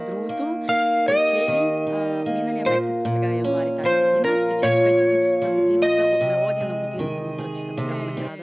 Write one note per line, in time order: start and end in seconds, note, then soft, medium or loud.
0.00 1.47 D#3 medium
0.00 0.29 A#3 medium
0.00 1.85 D#4 medium
0.00 1.07 G4 medium
0.29 0.68 A#3 medium
0.69 2.26 A#3 medium
0.69 1.08 F5 medium
1.08 2.74 G4 medium
1.08 2.62 D#5 medium
1.48 2.74 D#3 medium
1.87 2.73 D#4 medium
2.26 3.44 A#3 medium
2.66 3.04 A#2 medium
2.66 2.77 C5 medium
3.05 4.62 A#2 medium
3.44 6.28 C#4 medium
3.84 5.40 F3 medium
3.84 4.22 C5 medium
4.24 6.29 F4 medium
4.24 4.64 A#4 medium
4.63 6.20 A#2 medium
4.63 5.82 C#5 medium
5.42 6.28 F3 medium
5.82 8.29 D#5 medium
6.21 7.76 C3 medium
6.61 8.29 G#3 medium
6.99 8.29 D#3 medium
7.38 8.29 G#4 medium
7.77 8.29 C3 medium
8.17 8.29 C4 medium